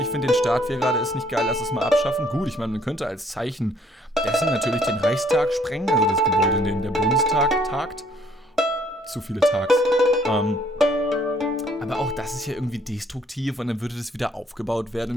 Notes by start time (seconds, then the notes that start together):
Already playing: A2 A4
0.28 B4
0.82 A4
1.37 A4
1.81 E5
1.92 D5
4.17 E5
4.27 E5
4.34 E5
4.42 E5
4.47 E5
4.55 E5
4.63 E5
4.73 E5
4.82 E5
4.87 E5
5.03 D5
5.31 B4
5.88 A4
5.97 A4
6.02 A4
6.09 A4
6.18 A4
6.26 A4
6.32 A4
6.42 A2 A4
6.95 A4
7.02 A4
7.11 A4
7.19 A4
7.26 A4
7.31 A4
7.41 A4
7.51 F#4
8.58 E5
9.42 D5
9.70 B4
9.77 B4
9.85 B4
9.92 B4
9.99 B4
10.05 B4
10.13 B4
10.25 A4
10.81 D3 D5
11.12 A3
11.40 D4
11.67 E4
11.95 A4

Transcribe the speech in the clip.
Ich finde den Staat, wie er gerade ist, nicht geil. Lass das mal abschaffen. Gut, ich meine, man könnte als Zeichen dessen natürlich den Reichstag sprengen, also das Gebäude, in dem der Bundestag tagt. Zu viele Tags. Ähm, aber auch das ist ja irgendwie destruktiv und dann würde das wieder aufgebaut werden.